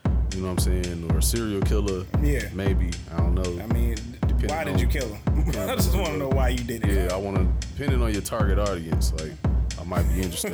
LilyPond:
\new DrumStaff \with { instrumentName = "Drums" } \drummode { \time 4/4 \tempo 4 = 115 bd8 hh8 bd8 hh8 bd8 hh8 bd8 hh8 | bd8 hh8 bd8 hh8 bd8 hh8 bd8 hh8 | bd8 hh8 bd8 hh8 bd8 hh8 bd8 hh8 | bd8 hh8 bd8 hh8 bd8 hh8 bd8 hh8 |
bd8 hh8 bd8 hh8 bd8 hh8 bd8 hh8 | }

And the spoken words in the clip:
you know what I'm saying, or a serial killer. Yeah. maybe I don't know. I mean, Depending why did on- you kill him? I just want to know why you did it. yeah, I want to depending on your target audience. Like I might be interested.